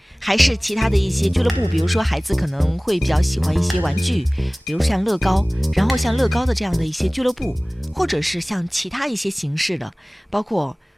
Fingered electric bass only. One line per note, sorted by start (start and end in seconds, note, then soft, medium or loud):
0.40 0.48 F2 medium
0.81 1.22 C2 medium
1.22 1.31 F2 medium
1.36 1.96 F2 medium
2.32 2.41 C2 medium
2.60 2.68 F2 loud
3.01 3.42 C2 medium
3.42 3.51 F2 medium
3.56 4.16 F2 medium
4.38 4.47 C2 medium
4.80 4.89 D#2 loud
5.21 5.63 A#1 medium
5.63 5.71 D#2 medium
5.76 6.37 D#2 medium
6.73 6.81 A#1 medium
7.00 7.09 D#2 loud
7.41 7.83 A#1 medium
7.83 7.91 D#2 medium
7.97 8.37 D#2 medium
8.37 8.46 C2 loud
8.93 9.01 A#1 loud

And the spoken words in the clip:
还是其他的一些俱乐部。比如说，孩子可能会比较喜欢一些玩具，比如像乐高，然后像乐高的这样的一些俱乐部，或者是像其他一些形式的，包括。